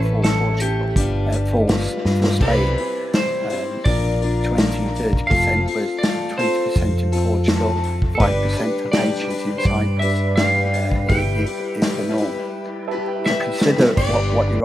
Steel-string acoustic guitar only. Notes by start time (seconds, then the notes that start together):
Already playing: A3 C#4 E4 A4
0.22 A3 C#4 E4 A4
0.61 A3 C#4 E4 A4
0.96 G3 D4 F4 B4
1.67 G3 D4 F4 B4
2.05 D4 F4 B4
2.40 C3 E3 G3 C4 E4
2.79 G3 C4 E4
3.14 G3 C4 E4 C5
3.50 G3 C4 E4 C5
3.85 A#2 F3 A#3 D4 F4 A#4
4.22 A#3 D4 F4 A#4
4.57 A#3 D4 F4 A#4
5.30 F3 A3 C4 F4 A4
5.66 C4 F4 A4
6.03 A3 C4 F4 A4
6.40 C4 F4 A4
7.12 C4 F4 A4
7.47 A3 C4 F4 A4
8.21 G3 D4 G4 B4
8.58 D4 G4 B4
8.93 G3 D4 G4 B4
9.28 D4 G4 B4
10.02 D4 G4 B4
10.37 G3 D4 G4 B4
11.09 G3 E4 G4 B4
11.45 E4 G4 B4
11.82 G3 E4 G4 B4
12.19 E4 G4 B4
12.91 E4 G4 B4
13.26 G3 E4 G4 B4
13.98 G3 D4 G4 B4
14.34 D4 G4 B4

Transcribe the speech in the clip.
for Portugal, uh, for for Spain. Um, 20, 30% was 20% in Portugal, 5% for pensions in Cyprus uh, is, is the norm. So consider what, what your